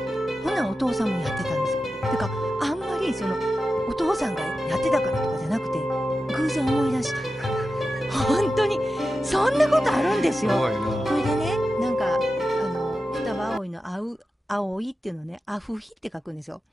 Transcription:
Already playing: harmonium C2 C3
0.07 sitar A4, tabla te
0.28 sitar B4, tabla te
0.47 sitar C#5, tabla na
0.66 tabla ke
0.86 sitar A4, tabla tin
1.05 sitar B4, tabla na
1.25 sitar C#5, tabla na, tabla ge
1.45 sitar C5, tabla ge
1.64 sitar C5, tabla te
1.74 tabla te
1.84 sitar B4, tabla ke
1.93 tabla te
2.03 harmonium C2 C3, sitar A4, tabla na, tabla ge
2.22 sitar C5, tabla ge
2.42 sitar C5, tabla te
2.61 tabla te
2.81 sitar A4, tabla na
3.00 sitar B4, tabla te
3.19 sitar A4, tabla te
3.38 sitar A4, tabla te
3.58 sitar C5, tabla na
3.78 sitar C5, tabla ke
3.97 sitar A4, tabla tin
4.17 sitar B4, tabla na
4.36 sitar C#5, tabla na
4.55 sitar C5, tabla ke
4.74 sitar C5, tabla tin, tabla ge
4.94 sitar B4, tabla na
5.13 sitar A4, tabla na, tabla ge
5.32 tabla ge
5.51 sitar C5, tabla te
5.71 sitar C5, tabla te
5.90 sitar C5, tabla na
6.10 sitar C5, tabla ke
6.19 tabla te
6.29 sitar C#5, tabla te
6.48 sitar B4, tabla te
6.67 sitar A4, tabla na, tabla ge
7.05 sitar C#5, tabla te
7.24 sitar B4, tabla te
7.43 sitar A4, tabla na, tabla ge
7.63 sitar C5
7.81 sitar C#5, tabla te
8.01 sitar B4, tabla te
8.20 harmonium C2 C3, sitar A4 C5, tabla na, tabla ge
8.39 sitar C5, tabla ge
8.58 sitar C5, tabla te
8.78 sitar C5, tabla te
8.97 sitar C#4, tabla na
9.16 tabla te
9.26 sitar C4
9.35 sitar C4, tabla te
9.54 sitar C#4, tabla te
9.73 sitar C5, tabla na
9.92 sitar C5, tabla ke
10.11 sitar C4, tabla tin
10.30 sitar C5, tabla na
10.48 sitar E4, tabla na
10.68 sitar C5, tabla ke
10.87 tabla tin, tabla ge
11.06 sitar F#4, tabla na
11.18 sitar B4
11.24 sitar A4, tabla na, tabla ge
11.43 sitar C5, tabla ge
11.62 sitar C5, tabla te
11.81 sitar C5, tabla te
12.00 sitar C5, tabla na
12.19 sitar B4, tabla ke
12.28 tabla te
12.37 sitar A4, tabla te
12.49 sitar A4
12.56 tabla te
12.75 tabla na
12.93 sitar C5, tabla ke
13.12 sitar C4, tabla tin
13.31 tabla na
13.49 sitar E4, tabla na

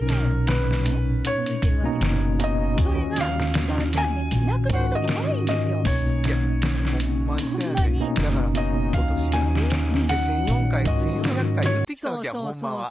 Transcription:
Already playing: upright bass B1, tine electric piano A#2 B2 C#4 D#4, felt piano A#4
0.09 snare, closed hi-hat
0.47 felt piano B4, snare, closed hi-hat
0.71 snare
0.86 closed hi-hat
1.25 felt piano C#5, closed hi-hat
1.46 closed hi-hat
1.62 kick, closed hi-hat
1.83 tine electric piano B2 A#3 C#4 D#4
2.01 upright bass F#1, snare, closed hi-hat
2.39 tine electric piano B2 A#3 C#4 D#4, closed hi-hat
2.44 felt piano D#5
2.77 upright bass D#2, tine electric piano D#3 C#4 F4, kick, closed hi-hat
2.81 tine electric piano F#4
3.16 snare, closed hi-hat
3.21 felt piano F5
3.40 snare
3.54 snare, closed hi-hat
3.78 snare
3.93 snare, closed hi-hat
3.97 felt piano G#5
4.31 upright bass A#1, closed hi-hat
4.69 upright bass G#2, tine electric piano D#3 C#4 F4, kick, closed hi-hat
4.73 tine electric piano F#4, felt piano F#5
4.95 felt piano D#5
5.08 snare, closed hi-hat
5.47 felt piano D#5, snare, closed hi-hat
5.83 upright bass B1, tine electric piano B2 A#3 C#4, felt piano C#5, kick, open hi-hat
5.87 tine electric piano D#4
6.24 snare, closed hi-hat
6.62 snare, closed hi-hat
6.85 snare
7.00 closed hi-hat
7.38 closed hi-hat
7.61 closed hi-hat
7.77 kick, closed hi-hat
8.00 tine electric piano B2 A#3 C#4 D#4
8.16 upright bass F#1, snare, closed hi-hat
8.54 tine electric piano B2 A#3 C#4 D#4, felt piano D#5, closed hi-hat
8.92 upright bass D#2, tine electric piano D#3 C#4 D#4 F#4, synth texture F#3, felt piano F5, kick, closed hi-hat
9.32 felt piano G#5, snare, closed hi-hat
9.55 snare
9.70 snare, closed hi-hat
9.94 snare
10.09 felt piano F#5, snare, closed hi-hat
10.47 upright bass A#1, closed hi-hat
10.84 upright bass G#2, tine electric piano D#3 C#4 F4, felt piano D#5, kick, closed hi-hat
10.89 tine electric piano F#4
11.24 snare, closed hi-hat
11.63 felt piano C#5, snare, closed hi-hat

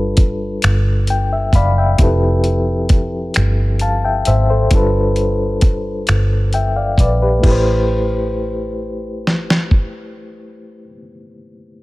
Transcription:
Already playing: fingered electric bass G1, reed electric piano G3 D4 F4 A4 B4
0.17 kick, closed hi-hat
0.62 fingered electric bass G1, finger snap, closed hi-hat
1.07 reed electric piano G5, closed hi-hat
1.33 reed electric piano E5
1.53 fingered electric bass F#1, reed electric piano D5 F5 B5, kick, closed hi-hat
1.78 reed electric piano E5 G5
1.98 fingered electric bass F1, reed electric piano F3 C4 E4 G4, kick, closed hi-hat
2.02 reed electric piano A4 B4
2.44 closed hi-hat
2.89 kick, closed hi-hat
3.34 fingered electric bass G1, finger snap, closed hi-hat
3.79 reed electric piano F5 A5, closed hi-hat
4.05 reed electric piano E5 G5
4.25 fingered electric bass G#1, reed electric piano C5 E5, closed hi-hat
4.50 reed electric piano A4 C5
4.71 fingered electric bass G1, reed electric piano G3 D4 F4, kick, closed hi-hat
4.75 reed electric piano A4 B4
5.16 closed hi-hat
5.61 kick, closed hi-hat
6.07 fingered electric bass G1, finger snap, closed hi-hat
6.53 reed electric piano E5 G5, closed hi-hat
6.76 reed electric piano D5 F5
6.98 fingered electric bass A#1, reed electric piano B4 D5, kick, closed hi-hat
7.22 reed electric piano G4 B4
7.39 reed electric piano A3 E4
7.44 fingered electric bass A1, reed electric piano G4, kick, crash
7.48 reed electric piano B4 C5
9.27 snare
9.50 snare
9.71 kick

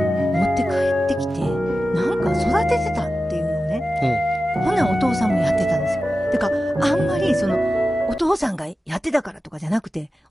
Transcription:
Already playing: grand piano F#2, flute D#5
0.17 grand piano C#3
0.34 flute F5
0.41 grand piano G#4
0.67 grand piano F#4
0.71 flute C#5
0.91 grand piano G#4
1.16 grand piano C#3
1.42 grand piano B1, flute A#4
1.69 grand piano B3
1.97 grand piano F#4 B4
2.20 grand piano D#2 G#3 F4 F#4 C#5
2.27 flute F5
3.03 flute D#5
3.79 flute F5
4.55 grand piano B1, flute F#5
4.80 grand piano F#2
5.06 grand piano B3
5.30 grand piano D4, flute E5
5.55 grand piano A4
5.79 grand piano C#5
6.02 grand piano B4, flute D5
6.27 grand piano A4
6.51 grand piano D4
6.75 grand piano A1, flute C#5
6.99 grand piano E2
7.13 flute D5
7.24 grand piano B3
7.48 grand piano F#4, flute E5
7.74 grand piano A4
8.00 grand piano C#5

